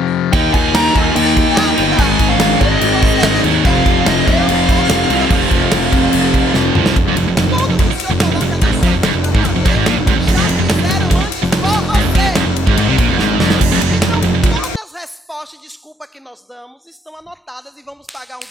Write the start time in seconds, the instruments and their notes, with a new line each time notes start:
Already playing: overdriven electric guitar F2 C3 F3
0.32 picked electric bass D#2, overdriven electric guitar D#3 A#3 D#4, lead electric guitar D#4 G5, kick, crash
0.53 picked electric bass D#2, lead electric guitar F4 G#5, kick, crash
0.74 picked electric bass D#2, lead electric guitar G4 A#5, snare, crash
0.94 picked electric bass D#2, overdriven electric guitar D#3 A#3 D#4, lead electric guitar F4 G#5, kick, crash
1.16 picked electric bass D#2, lead electric guitar D#4 G5, crash
1.37 kick, crash
1.57 picked electric bass D#2, overdriven electric guitar D#3 A#3 D#4, lead electric guitar D#4 G5, snare, crash
1.77 picked electric bass G1, distorted electric guitar D#3 A#3 D#4, crash
1.98 picked electric bass G#1, overdriven electric guitar G#2 D#3 G#3, lead electric guitar D#4 G#5, kick, crash
2.19 picked electric bass G#1, kick, crash
2.30 lead electric guitar C#4 F5
2.39 picked electric bass G#1, snare, crash
2.60 picked electric bass G#1, overdriven electric guitar D#3 G#3, lead electric guitar C4 D#5, kick, crash
2.65 overdriven electric guitar G#2
2.81 picked electric bass G#1, crash
3.02 kick, crash
3.22 picked electric bass G#1, overdriven electric guitar G#2 D#3 G#3, snare, crash
3.44 picked electric bass D#2, distorted electric guitar G#2 D#3 G#3, crash
3.64 picked electric bass F1, overdriven electric guitar F2 C3 F3, lead electric guitar C4 F5, kick, crash
3.86 picked electric bass F1, kick, crash
4.06 picked electric bass F1, lead electric guitar C4 D#5, snare, crash
4.26 picked electric bass F1, overdriven electric guitar F2 C3 F3, lead electric guitar C4 F5, kick, crash
4.48 picked electric bass F1, crash
4.69 kick, crash
4.88 picked electric bass F1, overdriven electric guitar F2 C3 F3, snare, crash
5.10 picked electric bass C2, distorted electric guitar F2 C3 F3, crash
5.29 picked electric bass F1, overdriven electric guitar F2 C3 F3, kick, crash
5.51 picked electric bass F1, kick, crash
5.72 picked electric bass F1, snare, crash
5.91 picked electric bass F1, overdriven electric guitar F2 C3 F3, kick, crash
6.13 picked electric bass F1, crash
6.34 kick, crash
6.53 picked electric bass F1, overdriven electric guitar F2 C3 F3, snare
6.75 picked electric bass C2, distorted electric guitar F2 C3 F3, mid tom
6.86 snare
6.96 picked electric bass F1, overdriven electric guitar F2, kick, ride
7.06 picked electric bass F1, overdriven electric guitar F2
7.17 picked electric bass F1, overdriven electric guitar F2, ride
7.26 picked electric bass F1, overdriven electric guitar F2
7.37 picked electric bass F1, overdriven electric guitar F2, snare, ride
7.48 picked electric bass F1, overdriven electric guitar F2
7.58 picked electric bass F1, overdriven electric guitar F2, ride
7.68 picked electric bass F1, overdriven electric guitar F2
7.79 picked electric bass F1, overdriven electric guitar F2, kick, ride
7.89 muted overdriven electric guitar stroke, muted picked electric bass stroke, muted distorted electric guitar stroke
8.00 ride
8.09 picked electric bass F1, overdriven electric guitar F2
8.19 picked electric bass F1, overdriven electric guitar F2, snare, ride
8.30 picked electric bass F1, overdriven electric guitar F2
8.40 picked electric bass F1, overdriven electric guitar F2, ride
8.61 picked electric bass G#1, overdriven electric guitar G#2, kick, ride
8.71 picked electric bass F1, overdriven electric guitar F2
8.83 picked electric bass F2, overdriven electric guitar F3, kick, ride
8.92 picked electric bass F1, overdriven electric guitar F2
9.03 picked electric bass F1, overdriven electric guitar F2, snare, ride
9.13 picked electric bass F1, overdriven electric guitar F2
9.24 ride
9.34 picked electric bass G#1, overdriven electric guitar G#2, kick
9.45 picked electric bass F1, overdriven electric guitar F2, ride
9.55 picked electric bass F1, overdriven electric guitar F2
9.65 picked electric bass F1, overdriven electric guitar F2, kick, ride
9.76 picked electric bass G#1, overdriven electric guitar G#2
9.86 picked electric bass A#1, overdriven electric guitar A#2, snare, ride
9.96 picked electric bass F1, overdriven electric guitar F2
10.07 picked electric bass G#1, overdriven electric guitar G#2, kick, ride
10.16 picked electric bass F1, overdriven electric guitar F2
10.27 picked electric bass F1, overdriven electric guitar F2, kick, crash
10.37 picked electric bass F1, overdriven electric guitar F2
10.48 picked electric bass F1, overdriven electric guitar F2, ride
10.59 picked electric bass F1, overdriven electric guitar F2
10.69 picked electric bass F1, overdriven electric guitar F2, snare, ride
10.80 picked electric bass F1, overdriven electric guitar F2
10.90 picked electric bass F1, overdriven electric guitar F2, ride
11.01 picked electric bass F1, overdriven electric guitar F2
11.10 picked electric bass F1, overdriven electric guitar F2, kick, ride
11.21 muted distorted electric guitar stroke, muted overdriven electric guitar stroke, muted picked electric bass stroke
11.32 ride
11.43 picked electric bass F1, overdriven electric guitar F2
11.52 picked electric bass F1, overdriven electric guitar F2, snare, ride
11.62 picked electric bass F1, overdriven electric guitar F2
11.73 picked electric bass F1, overdriven electric guitar F2, ride
11.93 picked electric bass G#1, overdriven electric guitar G#2, kick, ride
12.04 picked electric bass F1, overdriven electric guitar F2
12.14 picked electric bass F2, overdriven electric guitar F3, kick, ride
12.25 picked electric bass F1, overdriven electric guitar F2
12.35 picked electric bass F1, overdriven electric guitar F2, snare, ride
12.47 picked electric bass F1, overdriven electric guitar F2
12.56 ride
12.67 picked electric bass G#1, overdriven electric guitar G#2, kick
12.77 picked electric bass G#1, overdriven electric guitar G#2, ride
12.88 picked electric bass C2, overdriven electric guitar C3
12.98 picked electric bass A#1, overdriven electric guitar A#2, kick, ride
13.09 picked electric bass F1, overdriven electric guitar F2
13.19 picked electric bass G#1, overdriven electric guitar G#2, snare
13.40 picked electric bass F1, overdriven electric guitar F2, snare
13.50 snare
13.61 picked electric bass F1, overdriven electric guitar F2, kick, crash
13.71 picked electric bass F1, overdriven electric guitar F2
13.81 picked electric bass F1, overdriven electric guitar F2, ride
13.91 picked electric bass F1, overdriven electric guitar F2
14.01 picked electric bass F1, overdriven electric guitar F2, snare, ride
14.12 picked electric bass F1, overdriven electric guitar F2
14.22 picked electric bass F1, overdriven electric guitar F2, ride
14.34 picked electric bass F1, overdriven electric guitar F2
14.43 picked electric bass F1, overdriven electric guitar F2, kick, ride
14.54 muted overdriven electric guitar stroke, muted picked electric bass stroke, muted distorted electric guitar stroke
14.64 ride